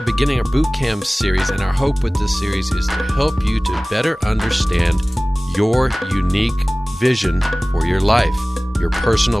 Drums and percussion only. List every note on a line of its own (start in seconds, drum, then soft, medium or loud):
0.07 kick loud
0.07 closed hi-hat medium
0.26 closed hi-hat medium
0.36 kick loud
0.45 kick medium
0.45 closed hi-hat medium
0.64 closed hi-hat medium
0.83 open hi-hat medium
1.02 cross-stick medium
1.02 closed hi-hat medium
1.20 kick loud
1.20 closed hi-hat medium
1.39 clap loud
1.39 closed hi-hat medium
1.49 cross-stick loud
1.58 kick loud
1.58 closed hi-hat medium
1.77 closed hi-hat medium
1.87 kick medium
1.96 closed hi-hat medium
2.15 kick loud
2.15 closed hi-hat medium
2.34 open hi-hat medium
2.53 cross-stick medium
2.53 closed hi-hat medium
2.71 kick loud
2.71 closed hi-hat medium
2.90 clap loud
2.90 closed hi-hat medium
3.00 cross-stick loud
3.09 kick loud
3.09 closed hi-hat medium
3.28 closed hi-hat medium
3.38 kick loud
3.47 kick medium
3.47 closed hi-hat medium
3.66 closed hi-hat medium
3.75 clap medium
3.84 open hi-hat medium
4.03 cross-stick medium
4.03 closed hi-hat medium
4.22 kick loud
4.22 closed hi-hat medium
4.41 clap loud
4.41 closed hi-hat medium
4.51 cross-stick loud
4.60 kick loud
4.60 closed hi-hat medium
4.67 closed hi-hat medium
4.73 closed hi-hat medium
4.79 kick medium
4.79 closed hi-hat medium
4.85 kick medium
4.85 closed hi-hat medium
4.92 closed hi-hat medium
4.98 closed hi-hat medium
5.03 closed hi-hat medium
5.07 closed hi-hat medium
5.12 closed hi-hat medium
5.17 kick loud
5.17 closed hi-hat loud
5.36 open hi-hat medium
5.55 cross-stick medium
5.55 closed hi-hat medium
5.73 kick loud
5.73 closed hi-hat medium
5.92 clap loud
5.92 closed hi-hat medium
6.02 cross-stick loud
6.11 kick loud
6.11 closed hi-hat medium
6.30 closed hi-hat medium
6.40 kick loud
6.49 kick medium
6.49 closed hi-hat medium
6.68 closed hi-hat medium
6.86 open hi-hat medium
7.05 cross-stick medium
7.05 closed hi-hat medium
7.24 kick loud
7.24 closed hi-hat medium
7.43 clap loud
7.43 closed hi-hat medium
7.53 cross-stick loud
7.62 kick loud
7.62 closed hi-hat medium
7.81 closed hi-hat medium
7.90 kick medium
8.00 closed hi-hat medium
8.19 kick loud
8.19 closed hi-hat medium
8.37 open hi-hat medium
8.56 cross-stick medium
8.56 closed hi-hat medium
8.75 kick loud
8.75 closed hi-hat medium
8.94 clap loud
8.94 closed hi-hat medium
9.04 cross-stick loud
9.13 kick loud
9.13 closed hi-hat medium
9.32 closed hi-hat medium